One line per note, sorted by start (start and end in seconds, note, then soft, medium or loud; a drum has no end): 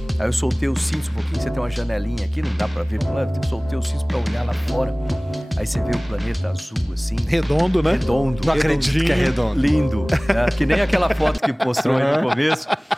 0.09 1.36 D2 loud
0.09 kick loud
0.09 closed hi-hat medium
0.51 kick medium
0.51 closed hi-hat medium
0.76 snare medium
0.93 snare loud
0.93 closed hi-hat medium
1.18 snare soft
1.33 2.15 A1 medium
1.33 1.61 D3 medium
1.33 1.61 C4 medium
1.33 1.62 F#4 medium
1.33 kick medium
1.33 closed hi-hat medium
1.37 1.63 E5 medium
1.76 closed hi-hat medium
2.18 2.98 D2 medium
2.18 closed hi-hat medium
2.43 snare soft
2.59 snare loud
2.59 closed hi-hat medium
2.98 3.39 F#2 medium
2.98 4.62 D3 medium
2.98 4.63 C4 medium
2.98 kick medium
2.98 closed hi-hat medium
3.02 4.64 F#4 medium
3.02 4.65 E5 loud
3.43 4.70 D2 loud
3.43 kick loud
3.43 closed hi-hat medium
3.85 closed hi-hat medium
4.10 snare medium
4.26 snare loud
4.26 closed hi-hat medium
4.51 snare soft
4.66 5.11 A1 medium
4.66 5.04 D3 medium
4.66 5.05 C4 medium
4.66 5.05 F#4 medium
4.66 5.06 E5 medium
4.66 closed hi-hat medium
5.08 5.31 F#2 medium
5.08 5.36 D3 medium
5.08 5.37 C4 medium
5.08 5.37 F#4 medium
5.08 5.38 E5 medium
5.08 kick loud
5.08 closed hi-hat medium
5.34 closed hi-hat soft
5.51 6.36 A1 medium
5.51 kick medium
5.51 closed hi-hat medium
5.74 5.96 D3 medium
5.74 5.97 C4 medium
5.74 5.97 F#4 medium
5.74 5.98 E5 medium
5.74 kick loud
5.93 snare loud
5.93 closed hi-hat medium
6.18 snare soft
6.34 6.56 F#2 medium
6.34 closed hi-hat medium
6.59 closed hi-hat soft
6.76 8.03 A1 loud
6.76 kick loud
6.76 closed hi-hat medium
7.18 kick medium
7.18 closed hi-hat medium
7.43 snare medium
7.59 snare loud
7.59 closed hi-hat medium
7.84 snare soft
7.99 8.81 E1 medium
7.99 8.27 A3 medium
7.99 8.28 G4 medium
7.99 8.29 C5 medium
7.99 kick medium
7.99 closed hi-hat medium
8.43 closed hi-hat medium
8.85 9.65 A1 medium
8.85 closed hi-hat medium
9.09 snare soft
9.26 snare loud
9.26 closed hi-hat medium
9.65 10.05 D2 medium
9.65 11.29 A3 medium
9.65 11.30 G4 medium
9.65 kick medium
9.65 closed hi-hat medium
9.72 11.32 C5 medium
10.09 11.37 A1 loud
10.09 kick loud
10.09 closed hi-hat medium
10.51 closed hi-hat medium
10.76 snare medium
10.93 snare loud
10.93 closed hi-hat medium
11.18 snare soft
11.34 11.38 A3 medium
11.34 closed hi-hat medium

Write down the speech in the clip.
Aí eu soltei os cintos um pouquinho, você tem uma janelinha aqui, não dá para ver. Eu soltei os cintos para olhar lá fora. Aí você vê o planeta azul, assim. Redondo, né? Redondo. Não acredito que é redondo. Lindo. né? Que nem aquela foto que mostrou aí no começo.